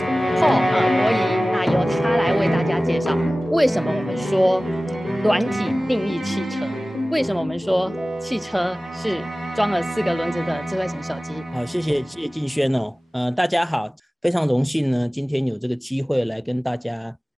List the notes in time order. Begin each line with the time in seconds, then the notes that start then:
Already playing: B2 F#3
0.07 C4
0.27 E2 A4
0.38 A2
0.47 C4, frame drum
0.67 A4
0.77 A2
0.87 C4
1.06 A2 A4, frame drum
1.27 E4
1.47 A4
1.66 E2 E3 D4, frame drum
1.86 D2 G4
2.07 B3
2.26 B2 G4, frame drum
2.36 E3
2.46 D3 B3, frame drum
2.65 G4
2.76 E2
2.85 B2 B3
3.05 E2 C3 G4, frame drum
3.25 B2 D4
3.45 A4
3.65 E2 A3 B3
3.75 B2
3.85 G3 G4
4.04 F#3 B3
4.15 D2
4.25 G3 G4
4.44 F#3 B3
4.56 E2
4.65 E3 G4
4.84 F#3 B3
5.05 B2 G3 G4
5.25 A3 B3
5.45 G2 B3 G4
5.66 A2 C4
5.77 E2
5.87 A4
6.08 D4
6.19 G2
6.30 E4
6.51 C4
6.62 A2
6.73 G4
6.94 C4
7.17 E2 G4
7.38 C4
7.61 E2 A4
7.84 E2 B3 E4
7.89 G4
7.93 B4
7.97 E5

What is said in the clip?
Paul 啊，博仪，那由他来为大家介绍为什么我们说 软体定义汽车，为什么我们说汽车是装了四个轮子的智慧型手机。好，谢谢谢谢静轩哦，呃，大家好，非常荣幸呢，今天有这个机会来跟大家